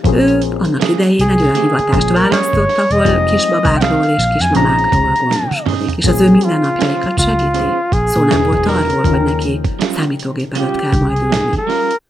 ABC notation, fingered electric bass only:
X:1
M:4/4
L:1/16
Q:"Swing 16ths" 1/4=80
K:Bbdor
V:1 name="Fingered electric bass" clef=bass
B,,,4 z2 C,,2 z2 B,,,2 z G,,, z =E,,, | F,,,2 z C,,2 z B,,, F,, B,,,2 D,, z4 z | B,,,2 z4 D,,3 z B,,, B,, =E,,,4 | E,,4 z6 C,,3 z3 |]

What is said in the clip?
Ő annak idején egy olyan hivatást választott, ahol kisbabákról és kismamákról gondoskodik, és az ő mindennapjaikat segíti. Szó nem volt arról, hogy neki számítógép előtt kell majd ülni.